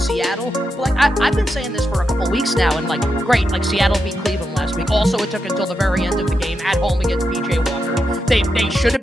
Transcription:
Already playing: C#3 F3 A#3 F4 A#4
0.09 A#4, shaker
0.24 snare, closed hi-hat, shaker
0.40 shaker
0.54 A#3 C#4 F4 C#5, closed hi-hat
0.71 shaker
0.85 G#1 C3 D#3 G#3 C4 D#4 G#4, kick, closed hi-hat, shaker
1.02 closed hi-hat, shaker
1.16 G#4, closed hi-hat, shaker
1.33 G#1, kick, shaker
1.47 snare, closed hi-hat, shaker
1.64 closed hi-hat, shaker
1.78 G#1 C5, closed hi-hat, shaker
1.95 kick, shaker
2.09 A#1 C#3 F3 A#3 C#4 F4 A#4, closed hi-hat, shaker
2.25 closed hi-hat, shaker
2.40 closed hi-hat, shaker
2.56 A#4, kick, shaker
2.71 snare, closed hi-hat, shaker
2.88 shaker
3.02 C2 G#4, closed hi-hat, high timbale
3.18 shaker
3.32 D#2 D#3 G3 D#4 F4 G4, kick, closed hi-hat, shaker
3.49 closed hi-hat, shaker
3.64 closed hi-hat, shaker
3.80 D#2 G3 D#4 F4 C#5, kick, shaker
3.94 snare, closed hi-hat, shaker
4.11 closed hi-hat, shaker
4.26 C2 D#5, snare, closed hi-hat, shaker
4.42 shaker
4.56 A#1 C#3 F3 A#3 C#4 F4 A#4 C#5, kick, closed hi-hat, shaker
4.73 closed hi-hat, shaker
4.87 A#3 C#4 F4, kick, closed hi-hat, shaker
5.04 A#4, shaker
5.18 snare, closed hi-hat, shaker
5.35 shaker
5.49 A#3 C#4 F4 C#5, closed hi-hat
5.66 shaker
5.80 G#1 C3 D#3 G#3 C4 D#4 G#4, kick, closed hi-hat, shaker
5.97 closed hi-hat, shaker
6.11 G#4, closed hi-hat, shaker
6.28 G#1, kick, shaker
6.42 cross-stick, snare, closed hi-hat, shaker
6.58 closed hi-hat, shaker
6.73 G#1 C5, closed hi-hat, shaker
6.89 kick, shaker
7.04 A#1 C#3 F3 A#3 C#4 F4 A#4, closed hi-hat, shaker
7.20 closed hi-hat, shaker
7.35 closed hi-hat, shaker
7.52 kick, shaker
7.66 C#5, cross-stick, snare, closed hi-hat, shaker
7.82 shaker
7.97 C2, closed hi-hat, high timbale
8.13 shaker
8.27 D#2 D#3 G3 D#4 F4 G4, kick, closed hi-hat, shaker
8.44 closed hi-hat, shaker
8.59 closed hi-hat, shaker
8.75 D#2 G3 D#4 F4 C#5, kick, shaker
8.89 snare, closed hi-hat, shaker

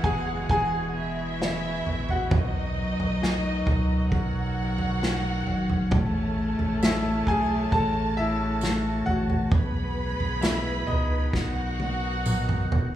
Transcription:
Already playing: B2 E3 G#3 B3 E4 F#4 G#4 F#5
0.04 F#1 B3 G#4 G#5, kick, floor tom
0.49 E1 E3 F#4 G#4 G#5, kick, floor tom
0.94 B3 E4 E5
1.39 E3, snare
1.86 A1 B3, floor tom
2.09 F#4 F#5, floor tom
2.31 B1 B2 D#3 F#3 D#4 D#5, kick, floor tom
2.77 F#3
3.00 B1, floor tom
3.22 D#4, snare
3.66 C#2 F#3, kick, floor tom
4.11 B1 B2 C#4 F#4 F#5, kick, floor tom
4.57 F#3
4.78 floor tom
5.02 D#4, snare
5.47 G#1 F#3, floor tom
5.70 floor tom
5.91 A1 A2 C#3 E3 A3 E4 A5, kick, floor tom
6.39 A3
6.59 A1, floor tom
6.83 A3 E4 E5, snare, tambourine
7.27 B1 A3 G#4 G#5, kick, floor tom
7.71 A1 A3 F#4 A5, kick, floor tom
7.75 A4
8.17 A3 E4 E5
8.61 A3, snare, tambourine
9.06 A1 A3 F#4 F#5, floor tom
9.30 floor tom
9.51 B1 G#2 B2 B3 G#4 B4 B5, kick, floor tom
9.96 B3
10.20 B1, floor tom
10.41 B3 E4 E5, snare, tambourine
10.87 C#2 B3 D#4 D#5, floor tom
11.32 B1 B2 D#3 F#3 B3 D#4 F#4 F#5, kick, snare
11.79 B3, high tom
12.26 B3, mid tom, tambourine
12.49 mid tom
12.72 D#1 B3, floor tom

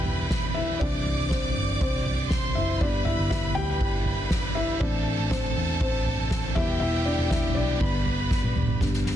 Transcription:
Already playing: E1 E3 G3 B3 D4 E4 G4 B4 D5 E5 G5 B5
0.05 floor tom, ride
0.30 kick, snare, ride
0.54 E4 E5, ride
0.80 C2 E3 G3 C4 D4 D5 D6, kick, ride
1.06 floor tom, ride
1.19 C2
1.29 C4 C5, kick, snare
1.56 G1, ride
1.80 C2 C4 C5, kick, ride
2.06 floor tom, ride
2.30 C5 C6, kick, snare, ride
2.55 F#1 E4 E5, ride
2.80 G1 D3 G3 B3 D4 B4 D5 B5, kick, ride
3.05 E4 E5, floor tom, ride
3.19 G1
3.30 E4 E5, kick, snare, ride
3.55 D2 G4 G5, ride
3.81 G1, kick, ride
4.05 B4 B5, floor tom, ride
4.31 kick, snare, ride
4.55 E4 E5, ride
4.80 A1 E3 A3 C4 D4 A4 D5 A5, kick, ride
5.06 ride
5.18 A1, ride
5.30 C4 C5, kick, snare, ride
5.56 E2, ride
5.81 A1 C4 C5, kick, ride
6.06 floor tom, ride
6.31 kick, snare, ride
6.55 E1 E3 G3 B3 E4 G4 E5 G5, kick, ride
6.80 E1 E4 E5, ride
7.05 D4 D5, ride
7.18 E1, ride
7.30 E4 E5, kick, snare, ride
7.55 B1 D4 D5, ride
7.80 G1 D3 G3 B3 B4 B5, kick, ride
7.94 ride
8.05 floor tom, ride
8.31 kick, snare
8.44 high tom
8.56 mid tom
8.68 floor tom
8.81 G1 G3 B3 D4, kick, snare
8.93 snare
9.06 snare

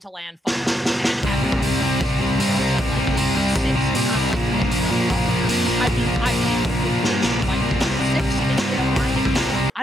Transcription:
0.47 snare
0.66 snare
0.85 snare
1.04 snare
1.23 C2 C3 G3 C4, kick, open hi-hat
1.41 A#2 C3 G3 C4
1.52 kick
1.62 C2 C3 G3 C4, open hi-hat
1.81 C2 C3 G3 C4
2.00 C2 C3 G3 C4, kick, open hi-hat
2.20 C2 C3 G3 C4
2.38 G2 C3 G3 C4, open hi-hat
2.58 C2 C3 G3 C4
2.78 C2 C3 G3 C4, kick, open hi-hat
2.97 C2 C3 G3 C4
3.07 kick
3.16 C2 C3 G3 C4, open hi-hat
3.36 C2 C3 G3 C4
3.55 C2 C3 G3 C4, kick, open hi-hat
3.75 C2 C3 G3 C4
3.94 A#2 C3 G3 C4, open hi-hat
4.14 C2 C3 G3 C4
4.32 A#1 A#2 F3 A#3, kick, open hi-hat
4.52 G2 A#2 F3 A#3
4.62 kick
4.71 A#1 A#2 F3 A#3, open hi-hat
4.91 A#1 A#2 F3 A#3
5.09 A#1 A#2 F3 A#3, kick, open hi-hat
5.28 A#1 A#2 F3 A#3
5.48 F2 A#2 F3 A#3, open hi-hat
5.67 A#1 A#2 F3 A#3
5.87 A#1 A#2 F3 A#3, kick, open hi-hat
6.06 A#1 A#2 F3 A#3
6.16 kick
6.25 A#1 A#2 F3 A#3, open hi-hat
6.44 A#1 A#2 F3 A#3
6.64 A#1 A#2 F3 A#3, kick, open hi-hat
6.84 A#1 A#2 F3 A#3
7.03 G2 A#2 F3 A#3, snare
7.22 A#1 A#2 F3 A#3, snare
7.42 C2 C3 G3 C4, kick, open hi-hat
7.61 A#2 C3 G3 C4
7.71 kick
7.80 C2 C3 G3 C4, snare, open hi-hat
8.00 C2 C3 G3 C4
8.19 C2 C3 G3 C4, kick, open hi-hat
8.38 C2 C3 G3 C4
8.57 G2 C3 G3 C4, snare, open hi-hat
8.77 C2 C3 G3 C4
8.96 C2 C3 G3 C4, kick, open hi-hat
9.15 C2 C3 G3 C4
9.25 kick
9.35 C2 C3 G3 C4, snare, open hi-hat
9.54 C2 C3 G3 C4

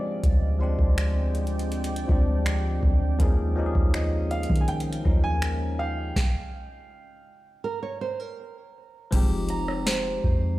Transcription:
Already playing: F3 G#3 C4 D4 G4 C#5 D5 G5
0.24 D2, kick, closed hi-hat
0.59 F3 G#3 C4 D4 C6
0.63 G4
0.79 D2, kick
0.98 finger snap, closed hi-hat
1.35 closed hi-hat
1.47 closed hi-hat
1.59 closed hi-hat
1.72 closed hi-hat
1.84 closed hi-hat
1.96 closed hi-hat
2.07 D2 F3 G#3 C4 D4, kick
2.12 G4
2.46 finger snap, closed hi-hat
2.83 D2, kick
3.18 D#2 F3 A#3 C#4 D#4 D#5 F5, kick, closed hi-hat
3.23 G#4
3.55 F3 A#3 C#4 D#4
3.59 G4
3.66 G#4
3.75 D#2, kick
3.94 D#5, finger snap, closed hi-hat
4.31 F5, closed hi-hat
4.43 closed hi-hat
4.50 D#3, kick
4.56 closed hi-hat
4.61 G#5
4.68 G5, closed hi-hat
4.80 closed hi-hat
4.93 closed hi-hat
5.04 D#2 F3 A#3 C#4 D#4, kick
5.08 A#4
5.24 G#5
5.42 finger snap, closed hi-hat
5.79 F5 G5
6.16 kick, snare
7.64 A#4 A#5
7.83 C#5
8.01 C5
8.20 A#4
9.11 F1 F3 G#3 C4 D#4, kick, closed hi-hat, crash
9.15 G4
9.49 A#5, closed hi-hat
9.68 cross-stick
9.86 C5, snare, closed hi-hat
10.24 F2, kick

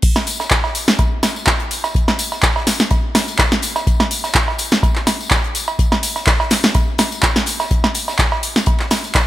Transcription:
0.02 kick, closed hi-hat, tambourine, crash
0.16 snare, cowbell
0.27 closed hi-hat, open hi-hat, tambourine
0.40 snare, tambourine, cowbell
0.50 kick, snare, clap, closed hi-hat, tambourine
0.64 snare, cowbell
0.75 closed hi-hat, open hi-hat, tambourine
0.88 snare, tambourine
0.99 kick, closed hi-hat, cowbell
1.23 snare, closed hi-hat, open hi-hat, tambourine, cowbell
1.36 tambourine
1.46 kick, snare, clap, closed hi-hat, tambourine, cowbell
1.60 closed hi-hat
1.71 closed hi-hat, open hi-hat, tambourine
1.84 snare, tambourine, cowbell
1.94 kick, closed hi-hat, tambourine
2.08 snare, cowbell
2.19 closed hi-hat, open hi-hat, tambourine
2.32 snare, tambourine, cowbell
2.42 kick, snare, clap, closed hi-hat
2.56 snare, cowbell
2.67 snare, closed hi-hat, open hi-hat, tambourine
2.80 snare, tambourine
2.91 kick, closed hi-hat, tambourine, cowbell
3.15 snare, closed hi-hat, open hi-hat, tambourine, cowbell
3.28 closed hi-hat, tambourine
3.38 kick, snare, clap, closed hi-hat, tambourine, cowbell
3.52 snare
3.62 closed hi-hat, open hi-hat, tambourine
3.75 snare, tambourine, cowbell
3.87 kick, closed hi-hat, tambourine
4.00 snare, cowbell
4.11 closed hi-hat, open hi-hat, tambourine
4.24 snare, tambourine, cowbell
4.34 kick, snare, clap, closed hi-hat
4.48 snare, cowbell
4.59 closed hi-hat, open hi-hat, tambourine
4.71 snare, tambourine
4.83 kick, closed hi-hat, tambourine, cowbell
4.95 snare, clap
5.07 snare, closed hi-hat, open hi-hat, tambourine, cowbell
5.21 tambourine
5.31 kick, snare, clap, closed hi-hat, tambourine, cowbell
5.44 closed hi-hat
5.55 closed hi-hat, open hi-hat, tambourine
5.68 tambourine, cowbell
5.79 kick, closed hi-hat, tambourine
5.92 snare, cowbell
6.03 closed hi-hat, open hi-hat, tambourine
6.15 snare, tambourine, cowbell
6.27 kick, snare, clap, closed hi-hat
6.39 snare, cowbell
6.51 snare, closed hi-hat, open hi-hat, tambourine
6.63 snare, tambourine
6.75 kick, closed hi-hat, tambourine, cowbell
6.98 snare, closed hi-hat, open hi-hat, tambourine, cowbell
7.12 closed hi-hat, tambourine
7.22 kick, snare, clap, closed hi-hat, tambourine, cowbell
7.36 snare
7.46 closed hi-hat, open hi-hat, tambourine
7.60 snare, tambourine, cowbell
7.71 kick, closed hi-hat, tambourine
7.84 snare, cowbell
7.95 closed hi-hat, open hi-hat, tambourine
8.08 snare, tambourine, cowbell
8.18 kick, snare, clap, closed hi-hat, tambourine
8.32 snare, cowbell
8.43 closed hi-hat, open hi-hat, tambourine
8.56 snare, tambourine
8.66 kick, closed hi-hat, tambourine, cowbell
8.80 snare, clap
8.91 snare, closed hi-hat, open hi-hat, tambourine, cowbell
9.04 tambourine
9.14 kick, snare, clap, closed hi-hat, tambourine, cowbell

